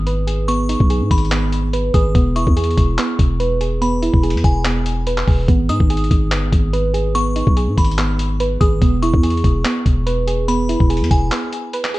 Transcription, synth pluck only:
Already playing: B3 D#4 G#4
0.07 B4
0.27 G#4
0.48 B3
0.69 D#4
0.90 G#4
1.32 B3
1.73 B4
1.94 G#4
2.15 B3
2.36 E4
2.57 G#4
2.99 B3
3.40 B4
3.61 G#4
3.81 B3
4.02 E4
4.23 G#4
4.65 B3
5.07 B4
5.28 G#4
5.48 B3
5.69 D#4
5.90 G#4
6.32 B3
6.73 B4
6.94 G#4
7.15 B3
7.36 D#4
7.57 G#4
7.98 B3
8.40 B4
8.61 G#4
8.82 B3
9.03 E4
9.23 G#4
9.65 B3
10.06 B4
10.27 G#4
10.48 B3
10.69 E4
10.90 G#4
11.32 B3
11.74 B4
11.94 G#4

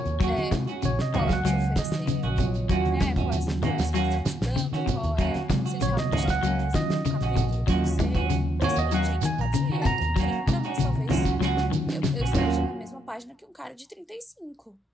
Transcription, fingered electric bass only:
0.06 D#2
0.38 muted fingered electric bass stroke
0.51 C3
0.84 A#1
0.98 C3
1.14 C#2
1.45 C#2
1.91 D#3
2.08 muted fingered electric bass stroke
2.23 A#1
2.69 D#2
3.79 D#2
4.26 muted fingered electric bass stroke
4.41 A#1
4.72 D#3
5.03 D#2
5.34 muted fingered electric bass stroke
5.50 C3
5.81 A#1
5.96 C3
6.11 C#2
6.43 C#2
6.90 D#3
7.07 muted fingered electric bass stroke
7.21 A#1
7.68 D#2
8.77 D#2
9.23 muted fingered electric bass stroke
9.38 A#1
9.69 D#3
10.01 D#2
10.47 C3
10.79 A#1
10.94 C3
11.10 C#2
11.41 C#2
11.87 D#3
12.03 muted fingered electric bass stroke
12.19 A#1
12.35 D#2

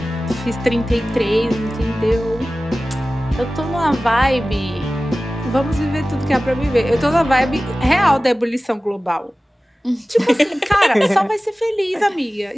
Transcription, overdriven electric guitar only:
0.00 E3
0.31 C3
0.91 A2
1.51 D3
1.82 A2
2.13 A2
2.42 E3
2.73 C3
3.32 G2
3.93 B2
4.23 G2
4.53 G2
4.82 D3
5.13 A2
5.74 G2
6.34 B2
6.64 G2
6.93 E2
7.24 G2
7.55 B2
7.85 A2 E3 A3

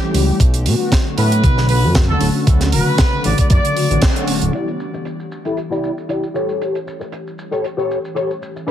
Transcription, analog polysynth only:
0.02 E3 G3 A3 C#4 G4
0.65 D3 F#3 A3 B3 F#4
1.83 D3 F#3 A3 B3 F#4
2.08 D3 F#3 A3 C#4 F#4
2.72 C#3 D3 F#3 A3 F#4
3.90 D3 F#3 A3 C#4 F#4
4.16 D3 F#3 A3 C#4 F#4
4.53 E3 G3 B3 D4 G4
6.34 E3 G3 A3 C#4 G4
8.67 D3

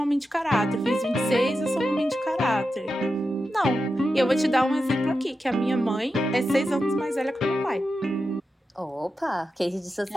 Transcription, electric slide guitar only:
0.86 C5
1.04 D#5
1.17 C5
1.34 C5
1.48 D#5
1.66 C5
1.80 C5
1.97 D#5
2.12 C5
2.43 C5
3.99 D#4
4.17 F4
4.31 D#4
4.62 C4
6.50 D#4
6.67 F4
6.81 G4
6.98 A#4
7.45 G4

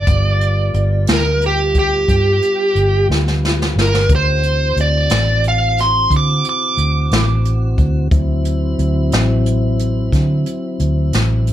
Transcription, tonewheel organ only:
0.09 G3 B3 F4
4.10 C#4 F4 G4
4.43 E3 C4 F#4
8.11 F#3 C4 E4

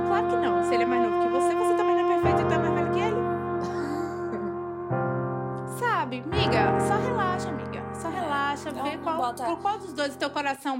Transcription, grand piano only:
Already playing: F2 C3 G#3 A#3 D#4 G4
2.23 F2 C3 G#3 A#3 D#4 G4
4.90 C3 G3 C4 F4
6.32 F2
6.37 C3
6.42 G#3
6.47 A#3
6.52 D#4
6.57 G4

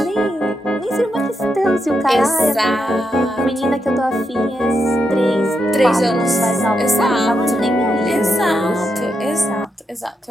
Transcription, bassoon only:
0.16 C3
0.41 C3
0.65 C3
0.90 C3
1.15 C#3
1.39 C#3
1.64 F#2
1.89 F#2
2.14 F#2
2.39 F#2
2.63 F#2
2.88 F#2
3.13 F2
3.37 F2
3.62 F2
3.86 F2
4.11 F#2
4.35 F#2
4.60 D#2
5.09 D#3
5.59 G#2
6.09 C#3
6.58 G#2
7.09 F#2
7.59 F#2
8.09 G#2
8.60 G#2
9.12 C#3

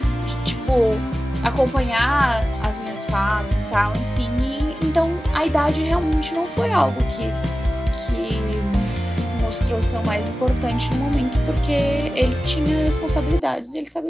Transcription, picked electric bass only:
0.04 A#1
0.68 C2
1.13 C2
1.77 C2
1.99 C2
3.09 C2
3.51 G#1
3.73 G#1
4.82 D2
5.25 D#2
5.48 D#2
6.57 G2
7.00 C2
7.21 C2
8.30 C2
8.74 A#1
8.96 F2
9.61 F2
10.48 D#2
10.70 A#1
11.35 A#1
12.22 F2
12.44 C2
13.09 C2

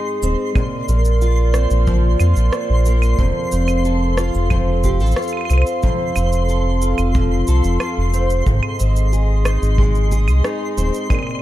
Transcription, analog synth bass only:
0.22 D#1
0.88 A#1
1.71 A#1
2.20 F2
2.36 A#1
2.70 A#1
3.19 F1
3.52 F1
4.35 F1
5.01 A1
5.50 C2
6.16 F1
6.99 F1
7.48 C2
7.64 F1
7.98 F1
8.47 G#1
8.80 G#1
9.62 G#1
10.28 C2
10.77 D#1

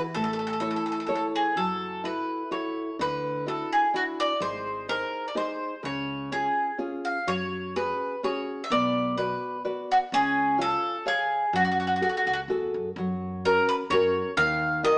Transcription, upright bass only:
0.16 A1
1.56 F#1
2.99 D2
4.40 G#1
5.83 C#2
7.27 F#2
8.70 B1
10.12 C#2
11.53 F#2
12.26 C#2
12.48 E2
12.74 F#2
12.96 F#2
13.90 F#2
14.37 D#2

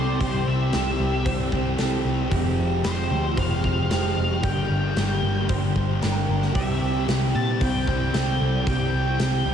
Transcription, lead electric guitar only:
Already playing: C5
0.21 C5
0.48 E5
2.85 C5
3.39 F5
3.91 F5
4.44 G5
6.56 E5
7.35 A5
7.62 G5
8.68 G5

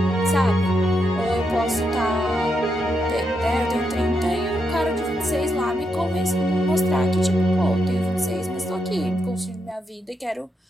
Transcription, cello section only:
0.11 F#2
0.65 F#2
1.19 D#2
1.72 D#2
2.26 D#2
2.81 D#2
3.37 D#2
3.94 D#2
4.54 D#2
5.17 D#2
5.84 F#2

